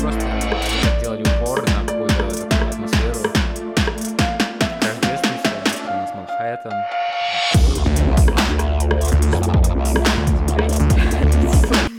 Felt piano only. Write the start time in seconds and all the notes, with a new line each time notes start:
Already playing: A4
0.83 D5
1.25 D5
1.88 D5
2.51 E5
4.19 F5
4.61 E5
5.03 F5
5.45 E5
5.87 F5
6.28 F5
6.70 F5
6.91 F5
7.12 F5
7.33 F5